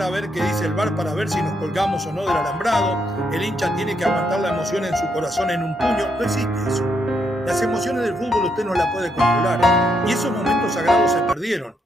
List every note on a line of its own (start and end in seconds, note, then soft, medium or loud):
0.00 0.35 D#2 soft
0.00 0.36 A#2 soft
0.00 0.36 D#3 soft
0.00 0.13 C#5 soft
0.00 0.40 G#5 medium
0.00 0.35 A#5 medium
0.39 2.24 G#2 soft
0.39 2.25 C5 soft
0.39 1.30 G#5 medium
0.84 2.23 D#3 soft
1.31 2.24 G3 soft
1.31 1.82 G#5 medium
1.80 2.29 G5 medium
2.27 5.77 C#2 soft
2.27 2.73 F5 medium
2.27 3.60 G#5 medium
2.27 2.75 C6 medium
2.72 4.46 G#2 soft
2.72 4.03 F5 medium
2.72 3.66 A#5 medium
3.18 4.90 C#3 soft
3.62 5.33 F3 soft
3.62 4.03 G#5 medium
4.04 5.76 G#3 soft
4.04 5.77 G#4 soft
4.04 5.77 C5 medium
4.04 4.51 F5 medium
4.49 4.95 D#5 medium
4.92 5.35 F5 medium
5.37 5.81 F5 medium
5.79 9.13 C2 medium
5.79 7.46 D#5 medium
5.79 7.46 F5 medium
5.79 6.62 G#5 medium
6.24 7.86 G#2 soft
6.66 8.28 C3 medium
7.08 8.71 C4 soft
7.50 9.14 F4 medium
8.32 8.76 A#5 medium
8.75 9.19 G#5 medium
9.18 11.33 A#2 medium
9.18 9.62 F5 medium
9.18 10.45 G#5 medium
9.18 9.63 C6 loud
9.59 11.26 F3 medium
9.59 10.86 C#5 medium
9.59 10.86 F5 medium
9.59 10.49 A#5 loud
10.04 11.33 G#3 medium
10.45 11.33 C#4 medium
10.45 10.89 G#5 medium
10.88 11.33 F4 medium
10.88 11.33 C#5 medium
10.88 11.33 F5 medium
10.88 11.32 A#5 medium
11.29 11.33 C#6 medium